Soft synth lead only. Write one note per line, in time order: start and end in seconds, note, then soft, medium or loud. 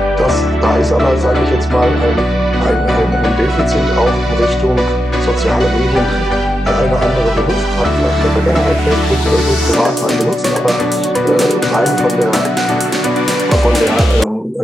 0.00 0.28 D5 loud
0.28 1.01 D5 loud
0.99 1.25 E5 medium
1.23 1.94 F#5 medium
2.18 2.66 D5 loud
2.65 3.12 F#5 loud
3.12 3.61 F#5 loud
3.59 4.06 E5 loud
4.07 4.40 D5 loud
4.42 4.79 D5 loud
4.77 5.48 B4 medium
5.95 6.68 G5 loud
6.66 7.39 E5 loud
7.37 7.84 D5 medium
7.84 8.51 E5 loud
8.55 8.80 E5 medium
8.79 9.26 F#5 medium
9.26 9.70 A4 loud
9.73 10.46 D5 loud
10.44 10.67 C#5 loud
10.68 11.17 D5 loud
11.15 11.64 B4 loud
11.62 12.35 F#5 loud
12.33 12.56 E5 loud
12.57 13.01 F#5 loud
13.04 13.53 B4 loud
13.51 14.24 D5 loud